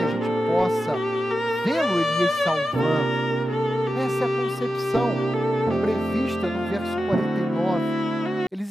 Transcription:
0.00 2.70 A#2 medium
0.00 2.71 C4 medium
0.00 2.72 D4 medium
0.00 2.72 F4 medium
0.00 2.73 G4 medium
0.00 0.18 A#4 loud
0.21 0.95 A4 medium
0.94 1.32 G4 medium
1.31 1.68 A#4 loud
1.67 2.76 D5 loud
2.73 4.90 C3 medium
2.73 4.90 A#3 medium
2.73 4.91 D4 medium
2.77 4.92 F4 medium
2.77 4.93 G4 medium
2.77 3.46 A#4 loud
3.50 3.88 A4 medium
3.87 4.59 G4 medium
4.60 5.35 G4 medium
4.94 5.67 C3 medium
4.94 5.68 A#3 medium
4.94 5.68 D4 medium
4.94 5.69 E4 medium
4.94 5.69 G4 medium
5.33 5.71 A4 medium
5.66 7.10 F2 medium
5.66 7.11 A3 medium
5.66 7.12 C4 medium
5.70 7.12 D4 medium
5.70 6.45 G4 medium
5.70 7.13 G4 medium
6.43 6.79 F4 medium
6.79 6.99 F4 medium
6.98 7.52 F#4 medium
7.12 8.47 D3 medium
7.12 8.47 A3 medium
7.12 8.47 C4 medium
7.16 8.47 E4 medium
7.16 8.47 F#4 medium
7.52 8.27 E4 medium
8.26 8.47 F#4 medium

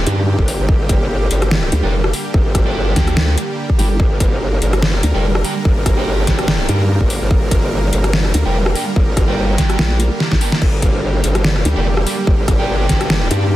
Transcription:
0.00 13.56 D3 medium
0.00 13.56 G3 medium
0.00 13.56 A#3 medium
0.00 3.98 G4 medium
0.06 0.37 G2 loud
0.06 0.18 G3 medium
0.06 0.18 D4 medium
0.06 0.18 G4 medium
0.06 closed hi-hat medium
0.39 0.57 G1 loud
0.39 kick medium
0.48 open hi-hat loud
0.59 0.67 G1 medium
0.69 1.29 G1 loud
0.69 kick loud
0.89 kick loud
0.89 closed hi-hat medium
1.31 1.71 G1 medium
1.31 closed hi-hat medium
1.42 cross-stick medium
1.42 closed hi-hat soft
1.51 snare loud
1.63 cross-stick medium
1.72 1.82 D2 loud
1.72 closed hi-hat medium
1.83 2.12 F1 medium
1.83 1.93 G3 medium
1.83 1.93 D4 medium
1.83 1.93 G4 medium
2.04 cross-stick medium
2.13 open hi-hat medium
2.34 2.95 G1 loud
2.34 kick loud
2.55 kick loud
2.55 cross-stick medium
2.55 closed hi-hat medium
2.66 3.35 G3 medium
2.66 3.35 D4 medium
2.66 3.35 G4 medium
2.96 3.36 D2 loud
2.96 kick medium
2.96 snare medium
2.96 closed hi-hat medium
3.08 cross-stick medium
3.08 closed hi-hat soft
3.17 snare loud
3.38 closed hi-hat medium
3.70 kick medium
3.79 3.98 G1 medium
3.79 3.86 G3 medium
3.79 3.86 D4 medium
3.79 3.86 G4 medium
3.79 open hi-hat medium
4.00 4.60 G1 loud
4.00 10.60 A#4 medium
4.00 kick loud
4.20 kick loud
4.20 closed hi-hat medium
4.62 5.02 G1 loud
4.62 closed hi-hat medium
4.73 cross-stick medium
4.73 closed hi-hat soft
4.83 snare loud
4.94 cross-stick medium
5.03 5.13 D2 medium
5.03 closed hi-hat medium
5.14 5.43 F1 medium
5.14 5.24 G3 medium
5.14 5.24 D4 medium
5.14 5.24 G4 medium
5.35 cross-stick medium
5.44 5.52 G3 medium
5.44 5.52 D4 medium
5.44 5.52 G4 loud
5.44 open hi-hat medium
5.65 6.26 G1 loud
5.65 kick loud
5.86 kick loud
5.86 cross-stick medium
5.86 closed hi-hat medium
5.97 6.66 G3 medium
5.97 6.66 D4 medium
5.97 6.66 G4 medium
6.27 6.67 G1 loud
6.27 kick medium
6.27 snare medium
6.27 closed hi-hat medium
6.39 cross-stick medium
6.39 closed hi-hat soft
6.48 snare loud
6.68 6.99 G2 loud
6.68 6.80 G3 medium
6.68 6.80 D4 medium
6.68 6.80 G4 medium
6.68 closed hi-hat medium
7.01 7.20 G1 loud
7.01 kick medium
7.10 open hi-hat medium
7.21 7.29 G1 loud
7.31 7.91 G1 loud
7.31 kick loud
7.51 kick loud
7.51 closed hi-hat medium
7.93 8.33 G1 medium
7.93 closed hi-hat medium
8.04 cross-stick medium
8.04 closed hi-hat soft
8.13 snare loud
8.25 cross-stick medium
8.34 8.44 D2 medium
8.34 closed hi-hat medium
8.45 8.74 F1 loud
8.45 8.55 G3 medium
8.45 8.55 D4 medium
8.45 8.55 G4 loud
8.66 cross-stick medium
8.75 8.83 G3 medium
8.75 8.83 D4 medium
8.75 8.83 G4 medium
8.75 open hi-hat loud
8.96 9.57 G1 loud
8.96 kick loud
9.17 kick loud
9.17 cross-stick medium
9.17 closed hi-hat medium
9.28 9.97 G3 medium
9.28 9.97 D4 medium
9.28 9.97 G4 medium
9.58 kick medium
9.58 snare medium
9.58 closed hi-hat medium
9.70 cross-stick medium
9.70 closed hi-hat soft
9.79 10.09 A#1 loud
9.79 snare loud
10.00 closed hi-hat medium
10.20 snare medium
10.32 10.40 G#1 loud
10.32 kick medium
10.32 snare medium
10.41 10.49 G3 medium
10.41 10.49 D4 medium
10.41 10.49 G4 loud
10.41 open hi-hat medium
10.52 snare medium
10.62 11.22 G1 loud
10.62 13.56 G4 loud
10.62 kick loud
10.62 crash medium
10.82 kick loud
10.82 closed hi-hat medium
11.24 11.64 G1 loud
11.24 closed hi-hat medium
11.35 cross-stick medium
11.35 closed hi-hat soft
11.44 snare loud
11.56 cross-stick soft
11.65 11.75 D2 loud
11.65 closed hi-hat medium
11.76 12.05 F1 medium
11.76 11.87 G3 medium
11.76 11.87 D4 medium
11.76 11.87 G4 medium
11.97 cross-stick medium
12.06 12.14 G3 medium
12.06 12.14 D4 medium
12.06 12.14 G4 medium
12.06 open hi-hat loud
12.27 12.88 G1 loud
12.27 kick loud
12.48 kick loud
12.48 cross-stick medium
12.48 closed hi-hat medium
12.59 13.28 G3 medium
12.59 13.28 D4 medium
12.59 13.28 G4 medium
12.89 13.29 G1 medium
12.89 kick medium
12.89 snare medium
12.89 closed hi-hat medium
13.01 cross-stick medium
13.01 closed hi-hat soft
13.10 snare loud
13.30 13.56 G2 loud
13.30 13.43 G3 medium
13.30 13.43 D4 medium
13.30 13.43 G4 loud
13.30 closed hi-hat medium

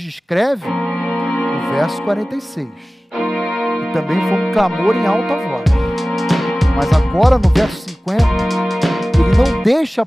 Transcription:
0.63 2.69 F3 loud
0.63 2.69 A#3 medium
0.63 2.69 C4 medium
0.63 2.69 C#4 medium
0.63 2.69 A#4 loud
3.13 4.02 F#3 medium
3.13 4.02 A#3 medium
3.13 4.02 D#4 medium
3.13 4.03 F4 medium
3.13 4.03 A#4 loud
4.07 4.67 F#3 medium
4.07 4.67 A#3 medium
4.07 4.67 D#4 medium
4.07 4.67 F4 medium
4.07 4.67 A#4 loud
4.70 5.60 F#3 loud
4.70 5.60 A#3 medium
4.70 5.60 D#4 medium
4.70 5.60 F4 medium
4.70 5.60 A#4 loud
5.66 7.74 F3 loud
5.66 7.74 A#3 medium
5.66 7.74 C4 medium
5.66 7.74 C#4 medium
5.66 7.74 A#4 loud
5.66 kick loud
5.66 closed hi-hat medium
5.98 closed hi-hat medium
6.18 closed hi-hat medium
6.29 snare loud
6.29 closed hi-hat medium
6.61 kick medium
6.61 closed hi-hat medium
6.82 closed hi-hat medium
6.92 kick medium
6.92 closed hi-hat medium
7.23 kick loud
7.23 closed hi-hat medium
7.43 kick medium
7.43 closed hi-hat medium
7.56 snare loud
7.56 closed hi-hat loud
7.88 closed hi-hat medium
8.08 closed hi-hat medium
8.18 9.08 F#3 medium
8.18 9.08 A#3 medium
8.18 9.08 D#4 medium
8.18 9.08 F4 medium
8.18 9.08 A#4 loud
8.18 kick loud
8.18 closed hi-hat medium
8.39 closed hi-hat soft
8.51 closed hi-hat medium
8.71 closed hi-hat soft
8.82 snare loud
8.82 closed hi-hat medium
9.02 closed hi-hat soft
9.12 9.64 F#3 medium
9.12 9.64 A#3 medium
9.12 9.64 D#4 medium
9.12 9.64 F4 medium
9.12 9.64 A#4 loud
9.12 kick medium
9.12 closed hi-hat medium
9.33 kick loud
9.33 closed hi-hat medium
9.46 closed hi-hat medium

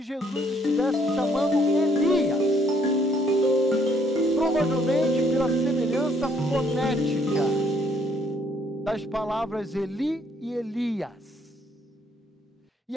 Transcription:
0.21 0.50 G3 medium
0.36 0.79 A4 medium
0.64 0.94 D4 medium
0.94 1.36 E5 medium
1.08 1.38 G3 medium
1.22 1.66 D5 medium
1.38 1.81 E5 medium
1.52 1.81 D4 medium
1.67 2.11 G4 medium
1.96 2.25 C4 medium
2.10 2.54 D5 medium
2.40 2.69 G4 medium
2.69 3.12 A5 medium
2.83 3.13 C4 medium
3.13 3.57 A5 medium
3.28 3.57 G4 medium
3.43 3.87 C5 medium
3.72 4.01 A3 medium
3.87 4.31 B4 medium
4.16 4.45 E4 medium
4.45 4.75 F#5 medium
4.60 4.90 E3 medium
4.74 5.19 B4 medium
4.88 5.33 C5 medium
5.03 5.33 B3 medium
5.18 5.63 E4 medium
5.48 5.78 B3 medium
5.93 6.23 F#4 medium
6.23 6.53 G5 medium
6.38 6.68 D3 medium
6.53 6.98 A4 medium
6.68 7.12 B4 medium
6.83 7.12 A3 medium
6.97 7.42 D4 soft
7.27 10.37 G3 medium
7.31 10.41 G4 medium
7.35 10.45 G5 medium

